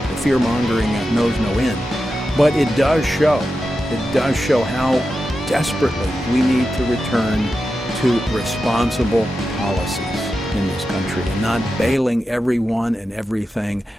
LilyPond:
<<
  \new Staff \with { instrumentName = "Overdriven electric guitar" } { \time 4/4 \key fis \mixolydian \tempo 4 = 161 r4. <ais' cis''>8 <e' gis'>8 fis'4.~ | fis'8 r8 d''8 fis''8 d''8 fis''8 b'4 | ais'8 r4 e''4 d''8 e''8 b'8 | e''4. d''8 d''2 |
r4. e''4 d''8 e''8 a'8 | d''4. d''8 dis''2 | r4. a''4 fis''8 e''8 ais'8~ | ais'4. r2 r8 | }
  \new Staff \with { instrumentName = "Distorted electric guitar" } { \clef bass \time 4/4 \key fis \mixolydian <fis, cis fis ais cis' fis'>8 <fis, cis fis ais cis' fis'>8 <fis, cis fis ais cis' fis'>8 <fis, cis fis ais cis' fis'>8 <fis, cis fis ais cis' fis'>8 <fis, cis fis ais cis' fis'>8 <fis, cis fis ais cis' fis'>8 <fis, cis fis ais cis' fis'>8 | <b, fis b dis' fis'>8 <b, fis b dis' fis'>8 <b, fis b dis' fis'>8 <b, fis b dis' fis'>8 <b, fis b dis' fis'>8 <b, fis b dis' fis'>8 <b, fis b dis' fis'>8 <b, fis b dis' fis'>8 | <fis, cis fis ais cis'>8 <fis, cis fis ais cis'>8 <fis, cis fis ais cis'>8 <fis, cis fis ais cis'>8 <fis, cis fis ais cis'>8 <fis, cis fis ais cis'>8 <fis, cis fis ais cis'>8 <g, d g b d'>8 | <g, d g b d'>8 <g, d g b d'>8 <g, d g b d'>8 <g, d g b d'>8 <g, d g b d'>8 <g, d g b d'>8 <g, d g b d'>8 <g, d g b d'>8 |
<fis, cis fis ais cis'>8 <fis, cis fis ais cis'>8 <fis, cis fis ais cis'>8 <fis, cis fis ais cis'>8 <fis, cis fis ais cis'>8 <fis, cis fis ais cis'>8 <fis, cis fis ais cis'>8 <fis, cis fis ais cis'>8 | <b, fis b dis'>8 <b, fis b dis'>8 <b, fis b dis'>8 <b, fis b dis'>8 <b, fis b dis'>8 <b, fis b dis'>8 <b, fis b dis'>8 <b, fis b dis'>8 | <fis, cis fis ais cis'>8 <fis, cis fis ais cis'>8 <fis, cis fis ais cis'>8 <fis, cis fis ais cis'>8 <fis, cis fis ais cis'>8 <fis, cis fis ais cis'>8 <fis, cis fis ais cis'>8 <fis, cis fis ais cis'>8 | <fis, cis fis ais cis'>8 <fis, cis fis ais cis'>8 <fis, cis fis ais cis'>8 <fis, cis fis ais cis'>8 <fis, cis fis ais cis'>8 <fis, cis fis ais cis'>8 <fis, cis fis ais cis'>8 <fis, cis fis ais cis'>8 | }
  \new Staff \with { instrumentName = "Distorted electric guitar" } { \clef bass \time 4/4 \key fis \mixolydian r1 | r1 | r1 | r1 |
<fis, cis fis>2.~ <fis, cis fis>8 <fis, cis fis>8 | <b, fis b>2.~ <b, fis b>8 <b, fis b>8 | <fis, cis fis>2.~ <fis, cis fis>8 <fis, cis fis>8 | <fis, cis fis>2.~ <fis, cis fis>8 <fis, cis fis>8 | }
  \new Staff \with { instrumentName = "Overdriven electric guitar" } { \clef bass \time 4/4 \key fis \mixolydian <fis, cis fis>8 <fis, cis fis>8 <fis, cis fis>8 <fis, cis fis>8 <fis, cis fis>8 <fis, cis fis>8 <fis, cis fis>8 <fis, cis fis>8 | <b, fis b>8 <b, fis b>8 <b, fis b>8 <b, fis b>8 <b, fis b>8 <b, fis b>8 <b, fis b>8 <b, fis b>8 | <fis, cis fis>8 <fis, cis fis>8 <fis, cis fis>8 <fis, cis fis>8 <fis, cis fis>8 <fis, cis fis>8 <fis, cis fis>8 <g, d g>8 | <g, d g>8 <g, d g>8 <g, d g>8 <g, d g>8 <g, d g>8 <g, d g>8 <g, d g>8 <g, d g>8 |
<fis, cis fis>8 <fis, cis fis>8 <fis, cis fis>8 <fis, cis fis>8 <fis, cis fis>8 <fis, cis fis>8 <fis, cis fis>8 <fis, cis fis>8 | <b, fis b>8 <b, fis b>8 <b, fis b>8 <b, fis b>8 <b, fis b>8 <b, fis b>8 <b, fis b>8 <b, fis b>8 | <fis, cis fis>8 <fis, cis fis>8 <fis, cis fis>8 <fis, cis fis>8 <fis, cis fis>8 <fis, cis fis>8 <fis, cis fis>8 <fis, cis fis>8 | <fis, cis fis>8 <fis, cis fis>8 <fis, cis fis>8 <fis, cis fis>8 <fis, cis fis>8 <fis, cis fis>8 <fis, cis fis>8 <fis, cis fis>8 | }
  \new Staff \with { instrumentName = "Picked electric bass" } { \clef bass \time 4/4 \key fis \mixolydian fis,,8 fis,,8 fis,,8 fis,,8 fis,,8 e,,8 fis,,8 e,,8 | b,,8 b,,8 b,,8 b,,8 b,,8 gis,,8 b,,8 gis,,8 | fis,,8 fis,,8 fis,,8 fis,,8 fis,,8 e,,8 fis,,8 g,,8 | g,,8 g,,8 g,,8 g,,8 g,,8 e,,8 g,,8 eis,,8 |
fis,,8 fis,,8 fis,,8 fis,,8 fis,,8 e,,8 fis,,8 e,,8 | b,,8 b,,8 b,,8 b,,8 b,,8 gis,,8 b,,8 gis,,8 | fis,,8 fis,,8 fis,,8 fis,,8 fis,,8 e,,8 fis,,8 e,,8 | fis,,8 fis,,8 fis,,8 fis,,8 fis,,8 e,,8 fis,,8 e,,8 | }
  \new DrumStaff \with { instrumentName = "Drums" } \drummode { \time 4/4 <hho bd>4 <hho sn>4 <hho bd>4 <hho sn>8 bd8 | <hho bd>4 <hho sn>4 <hho bd>4 <hho sn>8 bd8 | <hho bd>4 <hho sn>4 <hho bd>4 <hho sn>8 <cymc bd>8 | r4 <hho sn>4 <hho bd>4 sn8 tomfh8 |
<cymc bd>4 <hho sn>4 <hho bd>4 <hho sn>8 bd8 | <hho bd>4 <hho sn>4 <hho bd>4 <hho sn>8 bd8 | <hho bd>4 <hho sn>4 <hho bd>4 <hho sn>8 bd8 | <hho bd>4 <hho sn>4 <hho bd>4 sn8 tomfh8 | }
>>